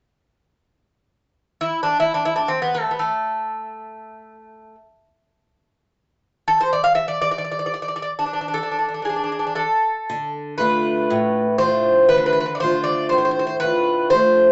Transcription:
1.61 bouzouki E4
1.83 bouzouki D4
2.00 bouzouki E4
2.14 bouzouki D4
2.25 bouzouki E4
2.36 bouzouki D4
2.48 bouzouki C4
2.62 bouzouki B3
2.74 bouzouki A3
2.91 bouzouki B3
2.99 bouzouki A3
6.48 bouzouki A4
6.61 bouzouki C5
6.73 bouzouki D5
6.84 bouzouki F5
6.95 bouzouki E5
7.08 bouzouki D5
7.22 bouzouki D5
7.31 bouzouki D5
7.38 bouzouki D5
7.45 bouzouki D5
7.52 bouzouki D5
7.59 bouzouki D5
7.66 bouzouki D5
7.74 bouzouki D5
7.82 bouzouki D5
7.88 bouzouki D5
7.96 bouzouki D5
8.02 bouzouki D5
8.19 bouzouki D4
8.26 bouzouki D4
8.33 bouzouki D4
8.41 bouzouki D4
8.48 bouzouki D4
8.54 bouzouki D4 A4
8.63 bouzouki D4
8.71 bouzouki D4
8.79 bouzouki D4
8.89 bouzouki D4
8.94 bouzouki D4
9.02 bouzouki D4 G#4
9.09 bouzouki D4
9.16 bouzouki D4
9.24 bouzouki D4
9.32 bouzouki D4
9.39 bouzouki D4
9.47 bouzouki D4
9.55 bouzouki D4 A4
10.10 steel-string acoustic guitar D3
10.58 steel-string acoustic guitar A3 D4 F4, bouzouki B4
11.10 steel-string acoustic guitar A2
11.58 steel-string acoustic guitar A3 D4 F4, bouzouki C5
12.09 steel-string acoustic guitar D3, bouzouki B4
12.18 bouzouki B4
12.26 bouzouki B4
12.33 bouzouki B4
12.40 bouzouki B4
12.46 bouzouki B4
12.55 bouzouki D5
12.60 steel-string acoustic guitar A3 D4 F4, bouzouki C5
12.84 bouzouki D5
13.09 steel-string acoustic guitar A2, bouzouki C5
13.18 bouzouki C5
13.25 bouzouki C5
13.31 bouzouki C5
13.39 bouzouki C5
13.47 bouzouki C5
13.60 steel-string acoustic guitar A3 D4, bouzouki B4
13.64 steel-string acoustic guitar F4
14.10 steel-string acoustic guitar A3, bouzouki C5
14.14 steel-string acoustic guitar D4 F4

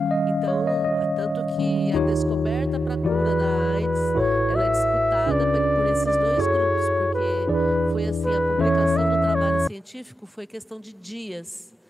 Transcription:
Already playing: tine electric piano D#3 G3 C#4 F5
0.11 tine electric piano D#5
0.48 tine electric piano C#5
0.67 tine electric piano D#5
0.84 tine electric piano D#5
1.58 tine electric piano D#3 G3 C#4
1.94 tine electric piano D#2 D#3 D#4 F4 G4 C#5
3.04 tine electric piano E2 E3 E4 F#4 G4 D5
3.08 tine electric piano G#4, flugelhorn B4
3.81 flugelhorn B4
4.15 tine electric piano A1 A2 E4 F#4 A4 B4 C#5
4.20 flugelhorn C#5
4.55 flugelhorn E5
5.26 tine electric piano C#2 C#3 C#4 D4 F4 G#4 B4
5.31 flugelhorn D5
6.05 flugelhorn D5
6.37 tine electric piano F#2 E4 F#4 G#4 A4 C#5, flugelhorn C#5
7.14 flugelhorn B4
7.47 tine electric piano E2 E3 D4 E4 G#4 B4 D5, flugelhorn B4
8.25 flugelhorn B4
8.58 tine electric piano E2 E3 C#4 E4 A4 C5 E5, flugelhorn C#5
8.66 tine electric piano C#5
8.97 flugelhorn E5
9.35 flugelhorn C#5

